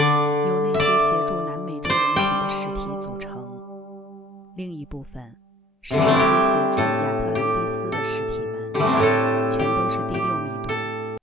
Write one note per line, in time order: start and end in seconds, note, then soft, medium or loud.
0.00 3.28 D3 medium
0.00 1.40 A4 medium
0.00 0.79 D5 loud
0.74 2.46 E5 medium
0.80 1.84 D5 loud
1.85 3.69 D5 medium
1.90 3.88 C5 medium
2.16 5.61 G3 medium
2.16 3.84 G5 loud
3.84 4.13 F#5 loud
4.13 4.42 F5 loud
4.42 5.56 E5 loud
5.91 6.16 C3 soft
5.91 6.14 D3 soft
5.97 6.16 E3 soft
6.02 6.83 G3 medium
6.02 8.80 A3 soft
6.08 8.86 C4 medium
6.08 8.89 D4 medium
6.16 8.76 E4 medium
6.16 7.35 G4 medium
6.77 8.98 A2 soft
6.77 7.92 A4 medium
7.35 8.74 G4 medium
7.92 9.02 A4 medium
8.74 8.92 D3 soft
8.74 8.96 G4 medium
8.79 8.96 E3 soft
8.79 9.06 G3 soft
8.79 11.18 A3 soft
8.86 11.18 C4 soft
8.86 11.18 D4 soft
8.93 11.18 E4 soft
8.93 9.59 G4 medium
9.00 11.18 A2 soft
9.00 10.68 A4 medium
9.59 10.14 G4 medium
10.14 11.18 G4 medium
10.69 11.18 A4 medium